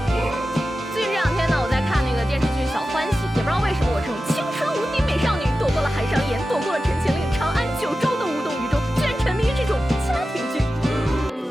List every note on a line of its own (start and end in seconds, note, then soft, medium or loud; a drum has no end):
0.00 0.08 G3 soft
0.00 0.10 G5 loud
0.07 0.26 A1 loud
0.07 0.55 A2 medium
0.07 0.55 F3 medium
0.07 0.31 A3 medium
0.07 0.40 C4 medium
0.07 1.94 C4 medium
0.07 0.32 C4 medium
0.07 0.40 F4 medium
0.07 1.94 F4 medium
0.07 0.33 F4 medium
0.07 1.93 A4 medium
0.07 0.40 A4 medium
0.07 0.33 A4 medium
0.07 1.93 C5 medium
0.07 0.41 C5 medium
0.07 0.31 F5 loud
0.07 kick loud
0.07 closed hi-hat loud
0.31 0.54 A3 medium
0.31 0.55 C4 medium
0.31 0.56 F4 medium
0.31 0.56 A4 medium
0.31 1.22 C5 loud
0.31 closed hi-hat medium
0.43 closed hi-hat soft
0.54 1.02 A2 loud
0.54 1.01 F3 loud
0.54 0.78 A3 medium
0.54 0.87 C4 medium
0.54 0.79 C4 medium
0.54 0.87 F4 medium
0.54 0.80 F4 medium
0.54 0.87 A4 medium
0.54 0.80 A4 medium
0.54 0.87 B5 medium
0.54 snare loud
0.54 closed hi-hat loud
0.78 0.91 A3 medium
0.78 0.91 C4 medium
0.78 0.91 F4 medium
0.78 1.03 A4 medium
0.78 closed hi-hat medium
0.82 0.90 A4 medium
0.91 1.26 C4 medium
0.91 1.26 F4 medium
0.91 1.26 A4 medium
1.02 1.47 F3 medium
1.02 1.34 C4 medium
1.02 1.25 C4 medium
1.02 1.34 F4 medium
1.02 1.24 F4 medium
1.02 1.34 A4 medium
1.02 1.23 A4 medium
1.02 1.34 C5 medium
1.02 closed hi-hat loud
1.25 1.61 A1 loud
1.25 1.47 A3 medium
1.25 1.48 C4 medium
1.25 1.48 F4 medium
1.25 1.50 A4 medium
1.25 1.75 C5 loud
1.25 kick loud
1.25 closed hi-hat medium
1.37 closed hi-hat soft
1.48 1.93 A2 medium
1.48 1.94 F3 loud
1.48 1.60 A3 medium
1.48 1.81 C4 medium
1.48 1.61 C4 medium
1.48 1.81 F4 medium
1.48 1.60 F4 medium
1.48 1.81 A4 medium
1.48 1.58 A4 medium
1.48 1.81 C5 medium
1.48 snare loud
1.48 closed hi-hat loud
1.59 1.71 C4 medium
1.59 1.72 F4 medium
1.59 1.72 A4 medium
1.71 1.90 G2 loud
1.71 1.83 A3 medium
1.71 1.84 C4 medium
1.71 1.83 F4 medium
1.71 1.81 A4 medium
1.71 1.97 A5 loud
1.71 kick medium
1.71 closed hi-hat medium
1.82 1.94 C4 soft
1.82 1.95 F4 soft
1.82 1.95 A4 medium
1.82 snare soft
1.94 2.67 C2 loud
1.94 2.18 C3 medium
1.94 2.17 G3 medium
1.94 2.19 C4 medium
1.94 3.80 D4 medium
1.94 2.27 D4 medium
1.94 2.19 D4 medium
1.94 3.80 G4 medium
1.94 2.27 G4 medium
1.94 2.19 G4 medium
1.94 3.80 C5 medium
1.94 2.27 C5 medium
1.94 3.80 D5 medium
1.94 2.28 D5 medium
1.94 2.30 G5 loud
1.94 kick loud
1.94 closed hi-hat loud
2.18 2.42 G3 medium
2.18 2.43 C4 medium
2.18 2.43 D4 medium
2.18 2.43 G4 medium
2.18 closed hi-hat medium
2.42 2.66 C3 medium
2.42 2.64 G3 medium
2.42 2.65 C4 medium
2.42 2.74 D4 medium
2.42 2.66 D4 medium
2.42 2.74 G4 medium
2.42 2.67 G4 loud
2.42 2.74 C5 medium
2.42 2.75 D5 medium
2.42 2.65 G5 loud
2.42 snare loud
2.42 closed hi-hat loud
2.65 2.77 G3 medium
2.65 2.78 C4 medium
2.65 2.77 D4 medium
2.65 2.76 G4 medium
2.65 3.16 A5 loud
2.65 closed hi-hat medium
2.77 3.12 C4 medium
2.77 3.13 D4 medium
2.77 3.12 G4 medium
2.87 3.34 G3 medium
2.87 3.12 C4 medium
2.87 3.21 D4 medium
2.87 3.12 D4 medium
2.87 3.21 G4 medium
2.87 3.10 G4 medium
2.87 3.21 C5 medium
2.87 3.21 D5 medium
2.87 closed hi-hat loud
3.01 closed hi-hat medium
3.12 3.59 A1 medium
3.12 3.35 G3 medium
3.12 3.36 C4 medium
3.12 3.36 D4 medium
3.12 3.37 G4 medium
3.12 kick medium
3.12 closed hi-hat medium
3.16 3.37 G5 loud
3.34 3.47 C3 medium
3.34 3.48 G3 medium
3.34 3.48 C4 medium
3.34 3.67 D4 medium
3.34 3.48 D4 medium
3.34 3.68 G4 medium
3.34 3.46 G4 medium
3.34 3.67 C5 medium
3.34 3.68 D5 medium
3.34 3.86 G5 loud
3.34 snare loud
3.34 closed hi-hat loud
3.47 3.58 C4 soft
3.47 3.59 D4 soft
3.47 3.59 G4 medium
3.47 closed hi-hat soft
3.58 3.82 C2 loud
3.58 3.71 G3 medium
3.58 3.71 C4 medium
3.58 3.71 D4 medium
3.58 3.69 G4 medium
3.58 kick loud
3.58 closed hi-hat medium
3.70 3.82 C4 soft
3.70 3.81 D4 soft
3.70 3.82 G4 medium
3.70 snare soft
3.70 closed hi-hat soft
3.81 4.00 D2 loud
3.81 4.05 D3 medium
3.81 4.04 F3 medium
3.81 4.05 A3 medium
3.81 4.14 D4 medium
3.81 4.05 D4 medium
3.81 4.14 E4 medium
3.81 5.67 E4 medium
3.81 4.05 E4 medium
3.81 4.14 A4 medium
3.81 5.67 A4 medium
3.81 4.06 A4 medium
3.81 4.14 D5 medium
3.81 5.67 D5 medium
3.81 4.06 F5 loud
3.81 kick loud
3.81 closed hi-hat loud
4.05 4.28 F3 medium
4.05 4.27 A3 medium
4.05 4.28 D4 medium
4.05 4.28 E4 medium
4.05 4.29 A4 medium
4.05 5.01 C5 loud
4.05 closed hi-hat medium
4.17 closed hi-hat soft
4.28 4.52 D3 medium
4.28 4.50 F3 medium
4.28 4.52 A3 medium
4.28 4.61 D4 medium
4.28 4.51 D4 medium
4.28 4.61 E4 medium
4.28 4.53 E4 medium
4.28 4.61 A4 medium
4.28 4.53 A4 medium
4.28 4.61 D5 medium
4.28 snare loud
4.28 closed hi-hat loud
4.42 snare soft
4.51 4.64 F3 medium
4.51 4.74 A3 medium
4.51 4.64 D4 medium
4.51 4.63 E4 medium
4.51 4.62 A4 medium
4.51 closed hi-hat medium
4.63 4.97 D4 medium
4.63 4.99 E4 medium
4.63 4.99 A4 medium
4.74 5.21 F3 medium
4.74 4.99 A3 medium
4.74 5.08 D4 medium
4.74 4.98 D4 medium
4.74 5.08 E4 medium
4.74 4.97 E4 medium
4.74 5.08 A4 medium
4.74 5.08 D5 medium
4.74 closed hi-hat loud
4.98 5.35 D2 medium
4.98 5.21 F3 medium
4.98 5.21 A3 medium
4.98 5.21 D4 medium
4.98 5.21 E4 medium
4.98 5.22 A4 medium
4.98 5.48 D5 loud
4.98 kick medium
4.98 closed hi-hat medium
5.11 closed hi-hat soft
5.20 5.33 D3 medium
5.20 5.34 F3 medium
5.20 5.45 A3 medium
5.20 5.54 D4 medium
5.20 5.34 D4 medium
5.20 5.53 E4 medium
5.20 5.33 E4 medium
5.20 5.54 A4 medium
5.20 5.31 A4 medium
5.20 5.54 D5 medium
5.20 snare loud
5.20 closed hi-hat loud
5.33 5.44 D4 soft
5.33 5.45 E4 medium
5.33 5.45 A4 medium
5.44 5.63 A1 medium
5.44 5.57 F3 medium
5.44 5.68 A3 medium
5.44 5.57 D4 medium
5.44 5.56 E4 medium
5.44 5.55 A4 medium
5.44 5.70 A5 loud
5.44 kick medium
5.44 closed hi-hat medium
5.56 5.68 D4 soft
5.56 5.69 E4 soft
5.56 5.69 A4 medium
5.67 6.40 G1 loud
5.67 5.92 G2 medium
5.67 5.92 D3 medium
5.67 5.91 G3 medium
5.67 5.92 B3 medium
5.67 6.00 D4 medium
5.67 5.93 D4 medium
5.67 7.55 D4 medium
5.67 6.01 G4 medium
5.67 5.90 G4 medium
5.67 6.01 B4 medium
5.67 5.93 B4 medium
5.67 7.55 B4 medium
5.67 6.01 D5 medium
5.67 7.55 D5 medium
5.67 6.15 G5 loud
5.67 kick loud
5.67 crash loud
5.71 7.55 G4 medium
5.91 6.15 G3 medium
5.91 6.15 B3 medium
5.91 6.16 D4 medium
5.91 6.14 G4 medium
5.91 6.17 B4 medium
5.91 closed hi-hat medium
6.05 snare soft
6.14 6.39 G2 medium
6.14 6.39 D3 medium
6.14 6.37 G3 medium
6.14 6.39 B3 medium
6.14 6.47 D4 medium
6.14 6.40 D4 medium
6.14 6.47 G4 medium
6.14 6.36 G4 loud
6.14 6.47 B4 medium
6.14 6.40 B4 loud
6.14 6.48 F5 medium
6.14 6.42 G5 loud
6.14 snare loud
6.14 closed hi-hat loud
6.37 6.51 G3 medium
6.37 6.51 B3 medium
6.37 6.50 D4 medium
6.37 6.62 G4 medium
6.37 7.11 A5 loud
6.37 closed hi-hat medium
6.42 6.49 B4 medium
6.50 6.84 G3 soft
6.50 6.86 B3 medium
6.50 6.86 D4 medium
6.50 6.85 B4 medium
6.60 6.85 G3 medium
6.60 6.85 B3 medium
6.60 6.93 D4 medium
6.60 6.84 D4 medium
6.60 6.94 G4 medium
6.60 6.84 G4 medium
6.60 6.94 B4 medium
6.60 6.94 D5 medium
6.60 closed hi-hat loud
6.73 closed hi-hat medium
6.85 7.32 E1 loud
6.85 7.08 G3 medium
6.85 7.09 B3 medium
6.85 7.10 D4 medium
6.85 7.09 G4 medium
6.85 7.10 B4 medium
6.85 kick medium
6.85 closed hi-hat medium
7.07 7.21 G2 medium
7.07 7.21 D3 medium
7.07 7.21 G3 medium
7.07 7.20 B3 medium
7.07 7.41 D4 medium
7.07 7.19 D4 medium
7.07 7.41 G4 medium
7.07 7.31 G4 loud
7.07 7.41 B4 medium
7.07 7.18 B4 medium
7.07 7.41 E5 medium
7.07 7.59 G5 loud
7.07 snare loud
7.07 closed hi-hat loud
7.19 7.29 G3 soft
7.19 7.31 B3 medium
7.19 7.31 D4 medium
7.19 7.32 B4 medium
7.19 closed hi-hat soft
7.30 7.55 G1 medium
7.30 7.43 G3 medium
7.30 7.43 B3 medium
7.30 7.42 D4 medium
7.30 7.54 G4 medium
7.30 7.41 B4 medium
7.30 kick loud
7.30 closed hi-hat medium
7.42 7.54 G3 soft
7.42 7.55 B3 soft
7.42 7.55 D4 medium
7.42 7.55 B4 medium
7.42 closed hi-hat soft
7.54 7.74 A1 loud
7.54 8.02 A2 medium
7.54 8.02 F3 loud
7.54 7.76 A3 medium
7.54 7.87 C4 medium
7.54 7.78 C4 medium
7.54 9.41 C4 medium
7.54 7.87 F4 medium
7.54 9.41 F4 medium
7.54 7.79 F4 medium
7.54 7.87 A4 medium
7.54 9.41 A4 medium
7.54 7.80 A4 medium
7.54 7.87 C5 medium
7.54 9.41 C5 medium
7.54 7.81 F5 loud
7.54 kick loud
7.54 closed hi-hat loud
7.78 8.01 A3 medium
7.78 8.02 C4 medium
7.78 8.02 F4 medium
7.78 8.03 A4 medium
7.78 8.73 C5 loud
7.78 closed hi-hat medium
7.90 snare soft
7.90 closed hi-hat soft
8.02 8.49 A2 medium
8.02 8.48 F3 medium
8.02 8.24 A3 medium
8.02 8.34 C4 medium
8.02 8.25 C4 medium
8.02 8.34 F4 medium
8.02 8.26 F4 medium
8.02 8.35 A4 medium
8.02 8.27 A4 medium
8.02 8.35 D5 medium
8.02 snare loud
8.02 closed hi-hat loud
8.25 8.37 A3 medium
8.25 8.38 C4 medium
8.25 8.37 F4 medium
8.25 8.35 A4 medium
8.25 closed hi-hat medium
8.37 8.71 C4 medium
8.37 8.72 F4 medium
8.37 8.72 A4 medium
8.48 8.96 F3 medium
8.48 8.81 C4 medium
8.48 8.74 C4 medium
8.48 8.81 F4 medium
8.48 8.73 F4 medium
8.48 8.81 A4 medium
8.48 8.72 A4 medium
8.48 8.81 C5 medium
8.48 closed hi-hat loud
8.71 9.09 A1 medium
8.71 8.94 A3 medium
8.71 8.94 C4 medium
8.71 8.95 F4 medium
8.71 8.96 A4 medium
8.71 kick medium
8.71 closed hi-hat medium
8.75 9.23 C5 loud
8.84 closed hi-hat soft
8.95 9.42 A2 medium
8.95 9.42 F3 medium
8.95 9.07 A3 medium
8.95 9.08 C4 medium
8.95 9.28 C4 medium
8.95 9.07 F4 medium
8.95 9.28 F4 medium
8.95 9.28 A4 medium
8.95 9.05 A4 medium
8.95 9.28 C5 medium
8.95 snare loud
8.95 closed hi-hat loud
9.06 9.18 C4 soft
9.06 9.20 F4 medium
9.06 9.18 A4 medium
9.18 9.37 B1 loud
9.18 9.30 A3 medium
9.18 9.31 C4 medium
9.18 9.31 F4 medium
9.18 9.29 A4 medium
9.18 9.43 A5 loud
9.18 kick medium
9.18 closed hi-hat medium
9.30 9.42 C4 soft
9.30 9.43 F4 medium
9.30 9.42 A4 medium
9.42 10.14 C2 loud
9.42 9.66 C3 medium
9.42 9.63 G3 medium
9.42 9.64 C4 medium
9.42 9.75 C4 medium
9.42 11.29 C4 medium
9.42 9.65 D4 medium
9.42 9.75 D4 medium
9.42 11.29 D4 medium
9.42 9.75 G4 medium
9.42 9.66 G4 medium
9.42 11.28 G4 medium
9.42 9.75 C5 medium
9.42 11.29 C5 medium
9.42 9.79 G5 loud
9.42 kick loud
9.42 closed hi-hat loud
9.64 9.89 G3 medium
9.64 9.89 C4 medium
9.64 9.90 D4 medium
9.64 9.90 G4 medium
9.64 closed hi-hat medium
9.78 10.13 F5 loud
9.78 snare soft
9.89 10.12 C3 medium
9.89 10.10 G3 medium
9.89 10.21 C4 medium
9.89 10.11 C4 medium
9.89 10.22 D4 medium
9.89 10.12 D4 medium
9.89 10.21 G4 medium
9.89 10.14 G4 medium
9.89 10.22 A4 medium
9.89 snare loud
9.89 closed hi-hat loud
10.03 snare soft
10.11 10.24 G3 medium
10.11 10.24 C4 medium
10.11 10.24 D4 medium
10.11 10.22 G4 medium
10.11 10.67 E5 loud
10.11 closed hi-hat medium
10.23 10.58 C4 soft
10.23 10.59 D4 medium
10.23 10.59 G4 medium
10.36 10.84 G3 medium
10.36 10.68 C4 medium
10.36 10.62 C4 medium
10.36 10.69 D4 medium
10.36 10.60 D4 medium
10.36 10.69 G4 medium
10.36 10.59 G4 medium
10.36 10.69 C5 medium
10.36 closed hi-hat loud
10.49 closed hi-hat medium
10.58 11.06 A1 loud
10.58 10.81 G3 medium
10.58 10.81 C4 medium
10.58 10.82 D4 medium
10.58 10.83 G4 medium
10.58 kick medium
10.58 closed hi-hat medium
10.81 10.94 C3 medium
10.81 10.94 G3 medium
10.81 10.94 C4 medium
10.81 11.15 C4 medium
10.81 11.15 D4 medium
10.81 10.94 D4 medium
10.81 11.15 G4 medium
10.81 10.92 G4 medium
10.81 11.15 C5 medium
10.81 11.05 D5 medium
10.81 snare loud
10.81 closed hi-hat loud
10.93 11.05 C4 soft
10.93 11.07 D4 soft
10.93 11.06 G4 medium
10.93 closed hi-hat medium
11.06 11.24 C2 loud
11.06 11.18 G3 medium
11.06 11.18 C4 medium
11.06 11.19 D4 medium
11.06 11.17 G4 medium
11.06 11.30 C5 medium
11.06 kick medium
11.06 closed hi-hat medium
11.18 11.30 C4 soft
11.18 11.30 D4 medium
11.18 11.29 G4 medium
11.18 closed hi-hat soft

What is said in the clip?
最近这两天呢，我在看那个电视剧《小欢喜》，也不知道为什么我这种青春无敌美少女，躲过了韩商言，躲过了《陈情令》，长安九州都无动于衷，居然沉迷于这种家庭剧。